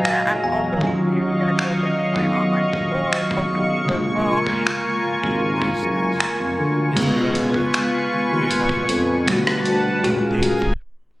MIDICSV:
0, 0, Header, 1, 5, 480
1, 0, Start_track
1, 0, Key_signature, -6, "minor"
1, 0, Tempo, 769231
1, 506, Time_signature, 4, 2, 24, 8
1, 6701, End_track
2, 0, Start_track
2, 0, Title_t, "Analog synth pad"
2, 0, Program_c, 0, 89
2, 0, Note_on_c, 0, 54, 80
2, 0, Note_on_c, 0, 77, 68
2, 0, Note_on_c, 0, 80, 74
2, 0, Note_on_c, 0, 82, 84
2, 488, Note_off_c, 0, 77, 0
2, 488, Note_off_c, 0, 80, 0
2, 488, Note_off_c, 0, 82, 0
2, 507, Note_on_c, 0, 75, 69
2, 508, Note_on_c, 0, 85, 90
2, 509, Note_on_c, 0, 77, 67
2, 2402, Note_off_c, 0, 54, 0
2, 2408, Note_off_c, 0, 75, 0
2, 2408, Note_off_c, 0, 77, 0
2, 2427, Note_on_c, 0, 70, 68
2, 2428, Note_on_c, 0, 65, 81
2, 2428, Note_on_c, 0, 80, 72
2, 4322, Note_off_c, 0, 85, 0
2, 4328, Note_off_c, 0, 65, 0
2, 4328, Note_off_c, 0, 70, 0
2, 4328, Note_off_c, 0, 80, 0
2, 4347, Note_on_c, 0, 80, 70
2, 4348, Note_on_c, 0, 71, 72
2, 4349, Note_on_c, 0, 65, 84
2, 4349, Note_on_c, 0, 85, 89
2, 5772, Note_off_c, 0, 80, 0
2, 5773, Note_off_c, 0, 65, 0
2, 5773, Note_off_c, 0, 71, 0
2, 5773, Note_off_c, 0, 85, 0
2, 5786, Note_on_c, 0, 81, 88
2, 5787, Note_on_c, 0, 55, 77
2, 5787, Note_on_c, 0, 71, 68
2, 5787, Note_on_c, 0, 78, 72
2, 6261, Note_off_c, 0, 81, 0
2, 6262, Note_off_c, 0, 55, 0
2, 6262, Note_off_c, 0, 71, 0
2, 6262, Note_off_c, 0, 78, 0
2, 6266, Note_on_c, 0, 68, 77
2, 6266, Note_on_c, 0, 70, 73
2, 6266, Note_on_c, 0, 77, 77
2, 6266, Note_on_c, 0, 80, 83
2, 6701, Note_off_c, 0, 68, 0
2, 6701, Note_off_c, 0, 70, 0
2, 6701, Note_off_c, 0, 77, 0
2, 6701, Note_off_c, 0, 80, 0
2, 6701, End_track
3, 0, Start_track
3, 0, Title_t, "Tine electric piano"
3, 0, Program_c, 1, 4
3, 0, Control_c, 1, 64, 127
3, 0, Note_on_c, 1, 46, 68
3, 0, Note_on_c, 1, 54, 63
3, 0, Note_on_c, 1, 56, 61
3, 0, Note_on_c, 1, 65, 74
3, 0, Note_on_c, 1, 75, 62
3, 33, Note_on_c, 1, 77, 68
3, 253, Note_off_c, 1, 77, 0
3, 273, Note_on_c, 1, 80, 68
3, 469, Note_off_c, 1, 46, 0
3, 479, Note_off_c, 1, 54, 0
3, 482, Note_on_c, 1, 51, 71
3, 489, Note_off_c, 1, 56, 0
3, 493, Note_off_c, 1, 80, 0
3, 500, Note_off_c, 1, 65, 0
3, 502, Note_on_c, 1, 54, 65
3, 513, Control_c, 1, 64, 0
3, 519, Note_off_c, 1, 75, 0
3, 522, Note_on_c, 1, 61, 65
3, 542, Note_on_c, 1, 65, 76
3, 608, Control_c, 1, 64, 127
3, 2389, Note_off_c, 1, 51, 0
3, 2399, Note_off_c, 1, 54, 0
3, 2401, Note_on_c, 1, 49, 67
3, 2409, Note_off_c, 1, 61, 0
3, 2419, Note_off_c, 1, 65, 0
3, 2421, Note_on_c, 1, 56, 63
3, 2434, Control_c, 1, 64, 0
3, 2442, Note_on_c, 1, 58, 67
3, 2462, Note_on_c, 1, 65, 79
3, 2553, Control_c, 1, 64, 127
3, 4309, Note_off_c, 1, 49, 0
3, 4319, Note_off_c, 1, 56, 0
3, 4323, Note_on_c, 1, 49, 73
3, 4329, Note_off_c, 1, 58, 0
3, 4339, Note_off_c, 1, 65, 0
3, 4344, Note_on_c, 1, 56, 66
3, 4354, Control_c, 1, 64, 0
3, 4363, Note_on_c, 1, 59, 68
3, 4384, Note_on_c, 1, 65, 80
3, 4459, Control_c, 1, 64, 127
3, 5750, Note_off_c, 1, 49, 0
3, 5760, Note_off_c, 1, 56, 0
3, 5770, Note_off_c, 1, 59, 0
3, 5778, Note_on_c, 1, 47, 76
3, 5780, Note_off_c, 1, 65, 0
3, 5789, Note_on_c, 1, 55, 71
3, 5794, Control_c, 1, 64, 0
3, 5799, Note_on_c, 1, 57, 68
3, 5809, Note_on_c, 1, 66, 87
3, 5918, Control_c, 1, 64, 127
3, 6243, Note_on_c, 1, 46, 70
3, 6256, Note_off_c, 1, 66, 0
3, 6262, Note_off_c, 1, 47, 0
3, 6263, Note_on_c, 1, 66, 71
3, 6268, Note_off_c, 1, 55, 0
3, 6273, Note_off_c, 1, 57, 0
3, 6273, Control_c, 1, 64, 0
3, 6284, Note_on_c, 1, 56, 66
3, 6304, Note_on_c, 1, 65, 85
3, 6397, Control_c, 1, 64, 127
3, 6701, Note_off_c, 1, 46, 0
3, 6701, Note_off_c, 1, 56, 0
3, 6701, Note_off_c, 1, 65, 0
3, 6701, Note_off_c, 1, 66, 0
3, 6701, End_track
4, 0, Start_track
4, 0, Title_t, "Analog synth bass"
4, 0, Program_c, 2, 38
4, 150, Note_on_c, 2, 30, 89
4, 245, Note_off_c, 2, 30, 0
4, 270, Note_on_c, 2, 40, 81
4, 462, Note_off_c, 2, 40, 0
4, 508, Note_on_c, 2, 39, 111
4, 798, Note_off_c, 2, 39, 0
4, 870, Note_on_c, 2, 35, 46
4, 917, Note_off_c, 2, 35, 0
4, 1229, Note_on_c, 2, 35, 48
4, 1276, Note_off_c, 2, 35, 0
4, 1348, Note_on_c, 2, 35, 93
4, 1638, Note_off_c, 2, 35, 0
4, 1708, Note_on_c, 2, 34, 97
4, 1901, Note_off_c, 2, 34, 0
4, 2066, Note_on_c, 2, 32, 92
4, 2163, Note_off_c, 2, 32, 0
4, 2189, Note_on_c, 2, 35, 90
4, 2381, Note_off_c, 2, 35, 0
4, 2428, Note_on_c, 2, 34, 99
4, 2718, Note_off_c, 2, 34, 0
4, 2788, Note_on_c, 2, 32, 45
4, 2836, Note_off_c, 2, 32, 0
4, 3150, Note_on_c, 2, 32, 46
4, 3197, Note_off_c, 2, 32, 0
4, 3268, Note_on_c, 2, 32, 86
4, 3558, Note_off_c, 2, 32, 0
4, 3631, Note_on_c, 2, 30, 96
4, 3823, Note_off_c, 2, 30, 0
4, 3991, Note_on_c, 2, 29, 89
4, 4086, Note_off_c, 2, 29, 0
4, 4110, Note_on_c, 2, 38, 87
4, 4302, Note_off_c, 2, 38, 0
4, 4348, Note_on_c, 2, 37, 116
4, 4735, Note_off_c, 2, 37, 0
4, 5072, Note_on_c, 2, 39, 49
4, 5118, Note_off_c, 2, 39, 0
4, 5190, Note_on_c, 2, 39, 92
4, 5286, Note_off_c, 2, 39, 0
4, 5550, Note_on_c, 2, 41, 106
4, 5790, Note_on_c, 2, 31, 103
4, 5800, Note_off_c, 2, 41, 0
4, 5983, Note_off_c, 2, 31, 0
4, 6031, Note_on_c, 2, 38, 94
4, 6223, Note_off_c, 2, 38, 0
4, 6269, Note_on_c, 2, 37, 115
4, 6655, Note_off_c, 2, 37, 0
4, 6701, End_track
5, 0, Start_track
5, 0, Title_t, "Drums"
5, 32, Note_on_c, 9, 26, 104
5, 94, Note_off_c, 9, 26, 0
5, 507, Note_on_c, 9, 36, 94
5, 569, Note_off_c, 9, 36, 0
5, 991, Note_on_c, 9, 26, 104
5, 1054, Note_off_c, 9, 26, 0
5, 1346, Note_on_c, 9, 36, 79
5, 1409, Note_off_c, 9, 36, 0
5, 1706, Note_on_c, 9, 36, 90
5, 1769, Note_off_c, 9, 36, 0
5, 1951, Note_on_c, 9, 26, 98
5, 2013, Note_off_c, 9, 26, 0
5, 2065, Note_on_c, 9, 36, 92
5, 2127, Note_off_c, 9, 36, 0
5, 2427, Note_on_c, 9, 36, 93
5, 2489, Note_off_c, 9, 36, 0
5, 2786, Note_on_c, 9, 36, 81
5, 2849, Note_off_c, 9, 36, 0
5, 2912, Note_on_c, 9, 26, 103
5, 2974, Note_off_c, 9, 26, 0
5, 3267, Note_on_c, 9, 36, 74
5, 3329, Note_off_c, 9, 36, 0
5, 3505, Note_on_c, 9, 36, 91
5, 3567, Note_off_c, 9, 36, 0
5, 3871, Note_on_c, 9, 26, 100
5, 3934, Note_off_c, 9, 26, 0
5, 4347, Note_on_c, 9, 36, 103
5, 4347, Note_on_c, 9, 42, 66
5, 4347, Note_on_c, 9, 49, 93
5, 4409, Note_off_c, 9, 36, 0
5, 4409, Note_off_c, 9, 42, 0
5, 4409, Note_off_c, 9, 49, 0
5, 4588, Note_on_c, 9, 36, 78
5, 4588, Note_on_c, 9, 42, 71
5, 4650, Note_off_c, 9, 36, 0
5, 4650, Note_off_c, 9, 42, 0
5, 4707, Note_on_c, 9, 36, 89
5, 4769, Note_off_c, 9, 36, 0
5, 4829, Note_on_c, 9, 42, 66
5, 4831, Note_on_c, 9, 26, 107
5, 4892, Note_off_c, 9, 42, 0
5, 4894, Note_off_c, 9, 26, 0
5, 5308, Note_on_c, 9, 42, 57
5, 5370, Note_off_c, 9, 42, 0
5, 5425, Note_on_c, 9, 36, 96
5, 5487, Note_off_c, 9, 36, 0
5, 5547, Note_on_c, 9, 42, 68
5, 5609, Note_off_c, 9, 42, 0
5, 5788, Note_on_c, 9, 42, 58
5, 5791, Note_on_c, 9, 26, 111
5, 5850, Note_off_c, 9, 42, 0
5, 5854, Note_off_c, 9, 26, 0
5, 5910, Note_on_c, 9, 37, 105
5, 5973, Note_off_c, 9, 37, 0
5, 6025, Note_on_c, 9, 42, 55
5, 6087, Note_off_c, 9, 42, 0
5, 6267, Note_on_c, 9, 36, 101
5, 6267, Note_on_c, 9, 42, 65
5, 6330, Note_off_c, 9, 36, 0
5, 6330, Note_off_c, 9, 42, 0
5, 6506, Note_on_c, 9, 42, 72
5, 6507, Note_on_c, 9, 36, 79
5, 6568, Note_off_c, 9, 42, 0
5, 6570, Note_off_c, 9, 36, 0
5, 6627, Note_on_c, 9, 36, 90
5, 6689, Note_off_c, 9, 36, 0
5, 6701, End_track
0, 0, End_of_file